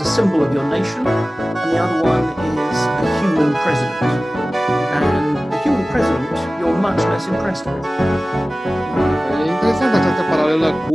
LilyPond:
<<
  \new Staff \with { instrumentName = "Bandoneon" } { \time 3/4 \key a \major \tempo 4 = 182 << { cis''8 a'8 gis'8 a'4. | cis''8 b'8 cis''8 fis''4. | d''8 b'8 a'8 b'4. | e''8 d''8 e''8 gis''4. |
d''8 b'8 a'8 d''4. | cis''8 a'8 gis'8 e''4. | cis''8 a'8 e'2~ | e'2 r8 cis''8~ |
\key fis \minor cis''4. b'4. | a'4 cis''8 d''4 cis''8~ | cis''4. b'4. | } \\ { <e' a'>4. <cis' e'>4. | <e' fis'>4. cis''4. | <fis' b'>4. <d' fis'>4. | <a' cis''>4 <gis' b'>8 <b' e''>4. |
<fis' b'>4. <fis' b'>4. | <gis' a'>4. <gis' a'>4. | <e' a'>4 <a cis'>2~ | <a cis'>2 r8 <fis' a'>8~ |
<fis' a'>4. fis'4. | <d' fis'>4. <fis' a'>4 <fis' a'>8~ | <fis' a'>4. fis'4. | } >> }
  \new Staff \with { instrumentName = "Violin" } { \time 3/4 \key a \major r2. | r2. | r2. | r4 e''8 gis''4. |
d''8 b'8 a'8 d''4. | cis''8 a'8 gis'8 e''4. | cis''8 a'8 e'2~ | e'2 r8 cis'8~ |
\key fis \minor cis'4. b4. | a4 cis'8 d'4 cis'8~ | cis'4. b4. | }
  \new Staff \with { instrumentName = "Bandoneon" } { \time 3/4 \key a \major <a cis' e'>8 r8 <a cis' e'>8 r8 <a cis' e'>8 r8 | <a e' fis'>8 r8 <a e' fis'>8 r8 <a e' fis'>8 r8 | <b d' fis'>8 r8 <b d' fis'>8 r8 <b d' fis'>8 r8 | <cis' e' a'>8 r8 <b e' gis'>8 r8 <b e' gis'>8 r8 |
<b d' fis'>8 r8 <b d' fis'>8 r8 <b d' fis'>8 r8 | <a fis' gis'>8 r8 <a fis' gis'>8 r8 <a fis' gis'>8 r8 | <cis' e' a'>8 r8 <cis' e' a'>8 r8 <b e' gis'>8 r8 | <cis' e' a'>8 r8 <cis' e' a'>8 r8 <cis' eis' b'>8 r8 |
\key fis \minor <a cis' fis'>8 r8 <a cis' fis'>8 r8 <a cis' fis'>8 r8 | <a d' fis'>8 r8 <a d' fis'>8 r8 <a d' fis'>8 r8 | <a cis' fis'>8 r8 <a cis' fis'>8 r8 <a cis' fis'>8 r8 | }
  \new Staff \with { instrumentName = "Grand piano" } { \clef bass \time 3/4 \key a \major <a,, a, e a cis' a'>8 r8 <e,, e, e a cis' a'>8 r8 <a,, a, e a cis' a'>8 r8 | <a,, a, e a cis' fis'>8 r8 <a,, a, e a cis' fis'>8 r8 <a,, a, e a cis' fis'>8 r8 | <b,, b, d fis b fis'>8 r8 <fis,, fis, d fis b fis'>8 r8 <b,, b, d fis b fis'>8 r32 cis,32 d,32 dis,32 | <e, e a cis' a'>8 r8 <e, e gis b gis'>8 r8 <b,, b, e gis b gis'>8 r8 |
<b,, b, d fis b fis'>8 r8 <fis,, fis, d fis b fis'>8 r8 <b,, b, d fis b fis'>8 r32 dis,32 e,32 f,32 | <fis, fis a cis' gis'>8 r8 <cis, cis fis a cis' gis'>8 r8 <fis, fis a cis' gis'>8 r32 cis,32 d,32 dis,32 | <e, e a cis' a'>8 r8 <e, e a cis' a'>8 r8 <e, e gis b gis'>8 r32 fis,,32 g,,32 gis,,32 | <a,, a, e a cis' a'>8 r8 <e,, e, e a cis' a'>8 r8 <cis, cis eis b cis' gis'>8 r8 |
\key fis \minor <fis, cis fis a fis'>8 r8 <cis, cis fis a fis'>8 r8 <fis, cis fis a fis'>8 r32 dis,32 e,32 eis,32 | <fis, d fis a fis'>8 r8 <fis, d fis a fis'>8 r8 <fis, d fis a fis'>8 r8 | <fis, cis fis a fis'>8 r8 <cis, cis fis a fis'>8 r8 <fis, cis fis a fis'>8 r32 ais,,32 b,,32 r32 | }
  \new Staff \with { instrumentName = "Upright bass" } { \clef bass \time 3/4 \key a \major a,,16. r8 r32 e,,16. r8 r32 a,,16. r8 r32 | a,,16. r8 r32 a,,16. r8 r32 a,,16. r8 r32 | b,,16. r8 r32 fis,,16. r8 r32 b,,16. r16 cis,32 d,32 dis,32 | e,16. r8 r32 e,16. r8 r32 b,,16. r8 r32 |
b,,16. r8 r32 fis,,16. r8 r32 b,,16. r8 r32 | fis,,16. r8 r32 cis,16. r8 r32 fis,,16. r16 cis,32 d,32 dis,32 | e,16. r8 r32 e,16. r8 r32 e,16. r16 fis,,32 g,,32 gis,,32 | a,,16. r8 r32 e,,16. r8 r32 cis,16. r8 r32 |
\key fis \minor fis,,16. r8 r32 cis,16. r8 r32 fis,,16. r8 r32 | fis,,16. r8 r32 fis,,16. r8 r32 fis,,16. r8 r32 | fis,,16. r8 r32 cis,16. r8 r32 fis,,16. r16 ais,,32 b,,32 r32 | }
>>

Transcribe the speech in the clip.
a symbol of your nation, and the other one is a human president. And the human president, you're much less impressed with. E interesant această paralelă cu